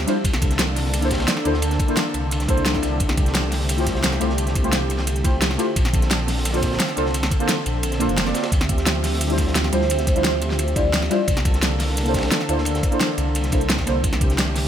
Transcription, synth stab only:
0.06 G3 D4 E4 F4 C5
1.00 A#3 D4 E4 A4
1.05 C5
1.44 A#3 D4 E4 A4 C5
1.87 A#3 D4 E4 A4 C5
2.47 A#3 D4 E4 A4 C5
2.73 A#3 D4 E4 A4 D5
3.75 A3 E4 F4 G4
3.80 C5
4.20 A3 E4 F4 G4 C5
4.63 A3 E4 F4 G4 C5
5.23 A3 E4 F4 G4 C5
5.57 A3 E4 F4 G4 C5
6.51 A#3 D4 F4 A4
6.56 C5
6.96 A#3 D4 F4 A4 C5
7.39 A#3 D4 F4 A4 C5
7.99 A#3 D4 F4 A4 C5
8.25 A#3 D4 F4 A4 D5
9.27 G3 D4 E4 F4
9.32 C5
9.71 G3 D4 E4 F4 C5
10.15 G3 D4 E4 F4 C5
10.75 G3 D4 E4 F4 C5
11.09 G3 D4 E4 F4 C5
12.03 A#3 D4 E4 A4
12.08 C5
12.48 A#3 D4 E4 A4 C5
12.91 A#3 D4 E4 A4 C5
13.51 A#3 D4 E4 A4 C5
13.85 A#3 D4 E4 A4 C5

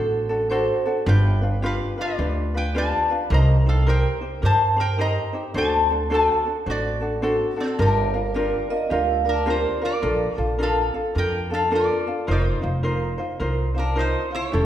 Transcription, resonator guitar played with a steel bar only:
Already playing: F#4 C5
1.09 B4 G5
1.66 B4 F5
2.01 F4 D5
2.57 B4 G5
2.78 D5 A5
3.34 D#5 A#5
3.69 A4 F5
3.89 A#4 G5
4.45 C5 A5
4.80 A#4 G5
5.01 D#5 A#5
5.57 C5 A5
6.14 A4 F#5
6.70 F#4 D5
7.60 C4 A4
7.81 D4 A#4
9.08 A4
9.29 D4 A#4
9.50 F4 C5
9.85 F4 D5
10.38 C5
10.63 A4 F5
11.18 A#4 G5
11.54 A4 F5
11.75 F4 D5
12.31 D#4 C#5
12.49 C5
13.78 D4 A#4
13.99 D#4 C5
14.35 E4 C#5

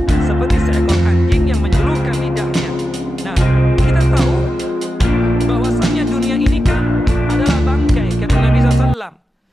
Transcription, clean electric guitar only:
Already playing: C4 F4
0.08 D3 A3 C4 F4
0.49 A3 C4 F4
1.72 C#3 F3
1.77 G#3 C4
3.38 F3 G#3 C4
3.79 F3 G#3 C4
5.00 A#2 F3 A3
5.06 D4
6.66 A#2 F3 A3 D4
7.06 F3 A3 D4
8.29 C3 A#3
8.33 D#4 G4

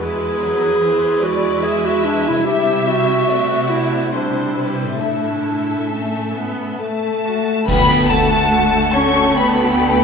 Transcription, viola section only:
0.02 G#3 E4
0.44 F#3
0.82 E3 E4
1.23 G#3
2.45 G3 E4
3.29 A3 F#4
4.14 G3 E4
4.57 G3
5.00 A3 E4
5.91 A3
6.35 B3
6.81 A3
7.25 F#4
7.69 D3 A3

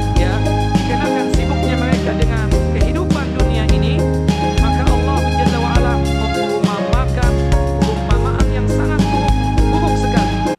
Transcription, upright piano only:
Already playing: G#2 D#4 G#4 C5 D#5
0.15 D#4 G#4 C5
0.45 D#4 G#4 D#5
1.03 D#4 G#4 C5
1.33 D#3 D#4 G4 C5
1.62 D#4 G4 C5
2.06 D#4 G4 D#5
2.51 D#4 G4 C5
2.80 D#4 G4 D#5
3.39 D#4 G4 C5
3.68 D#3 D#4 G#4 C5
3.97 D#4 G#4 C5
4.42 D#4 G#4 C5
4.86 D#4 G#4 C5
5.15 D#4 G#4 C5
5.75 C#3 F4 G#4 C#5
6.33 F4 G#4 C5
6.77 F4 G#4 C#5
7.22 F4 G#4 C#5
7.51 F4 G#4 C#5 A#5
7.81 G#5
7.96 F5
8.10 F4 G#4 A#4
8.39 G#2 D#4 G#4 C5
8.69 D#4 G#4 C5
9.13 D#4 G#4 C5
9.57 D#4 G#4 A#4
9.86 D#4 G#4 C5
10.45 D#4 G#4 C5

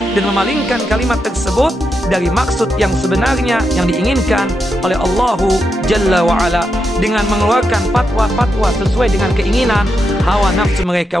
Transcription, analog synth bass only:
Already playing: A#1
0.91 C2
1.02 C2
1.13 C2
1.36 C2
1.47 C2
1.58 C2
1.81 C2
1.92 C2
2.03 G1
2.25 C2
2.36 D2
2.48 C2
2.70 C2
2.81 C2
2.92 C2
3.15 C2
3.26 C2
3.37 C2
3.60 C2
3.71 C2
3.82 G1
4.04 C2
4.16 D2
4.27 C2
4.49 F1
4.60 F1
4.72 F1
4.94 F1
5.05 F1
5.16 F1
5.39 F1
5.50 F1
5.61 F2
5.83 F1
5.95 G1
6.06 F1
6.28 F1
6.39 F1
6.51 F1
6.73 F1
6.84 F1
6.95 F1
7.18 F1
7.29 F1
7.40 F2
7.62 F2
7.74 F2
7.85 F1
8.07 G1
8.18 G1
8.30 G1
8.52 G1
8.63 G1
8.74 G1
8.97 G1
9.08 G1
9.19 G2
9.42 G1
9.53 A1
9.64 G1
9.86 G1
9.98 G1
10.09 G1
10.31 G1
10.42 G1
10.54 G1
10.76 G1

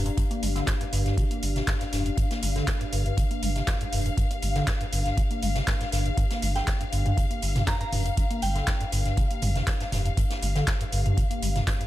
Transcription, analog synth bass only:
Already playing: F1
0.43 G1
0.93 G1
1.43 G1
1.93 F1
2.43 G1
2.93 G1
3.42 G1
3.92 F1
4.42 G1
4.92 G1
5.42 G1
5.93 G1
6.43 G1
6.93 G1
7.43 G1
7.93 F1
8.43 G1
8.93 G1
9.43 G1
9.92 F1
10.42 G1
10.92 G1
11.42 G1

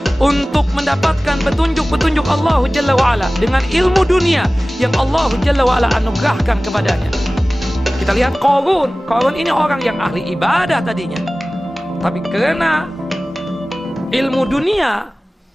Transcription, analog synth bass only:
0.06 G1
0.54 G1
0.92 G2
1.28 F1
1.52 D2
1.76 G1
1.89 B1
2.01 G1
2.25 G2
2.50 G1
2.87 G2
3.23 F1
3.47 D2
3.71 G1
3.85 B1
3.96 G1
4.20 G2
4.45 A1
4.82 A2
5.18 G1
5.42 E2
5.67 A1
5.80 C2
5.91 A1
6.15 A2
6.40 A1
6.77 A2
7.13 G1
7.37 E2
7.62 A1
7.75 C2
8.11 A1
8.24 E2

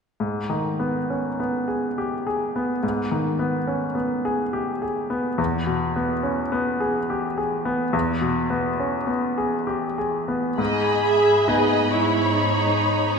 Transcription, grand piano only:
0.20 G#2
0.50 D#3
0.79 B3
1.10 C#4
1.40 B3
1.68 G#4
1.98 G4
2.27 G#4
2.56 B3
2.83 G#2
3.12 D#3
3.39 B3
3.67 C#4
3.95 B3
4.25 G#4
4.53 G4
4.82 G#4
5.10 B3
5.38 E2
5.67 B2
5.96 B3
6.23 C#4
6.52 B3
6.80 G#4
7.10 G4
7.38 G#4
7.65 B3
7.93 E2
8.21 B2
8.50 B3
8.80 C#4
9.07 B3
9.38 G#4
9.67 G4
9.98 G#4
10.28 B3
10.58 G#2
11.48 B3 D#4 G#4

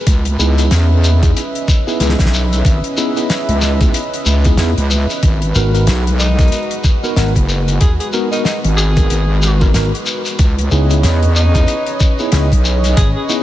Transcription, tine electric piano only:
0.39 B3 D#4 E4 G#4
0.58 B3 D#4 E4 G#4
1.23 B3 D#4 E4 G#4
1.87 B3 D#4 E4 G#4
2.01 B3 D#4 E4 G#4
2.97 B3 D#4 E4 G#4
3.17 B3 D#4 E4 G#4
3.81 B3 D#4 E4 G#4
4.46 B3 D#4 E4 G#4
4.59 B3 D#4 E4 G#4
5.55 B3 D#4 F#4 A#4
5.74 B3 D#4 F#4 A#4
6.39 B3 D#4 F#4 A#4
7.03 B3 D#4 F#4 A#4
7.17 B3 D#4 F#4 A#4
8.13 B3 D#4 F#4 A#4
8.33 B3 D#4 F#4 A#4
8.97 B3 D#4 F#4 A#4
9.62 B3 D#4 F#4 A#4
9.75 B3 D#4 F#4 A#4
10.71 B3 D#4 E4 G#4
10.90 B3 D#4 E4 G#4
11.55 B3 D#4 E4 G#4
12.20 B3 D#4 E4 G#4
12.33 B3 D#4 E4 G#4
13.29 B3 D#4 E4 G#4

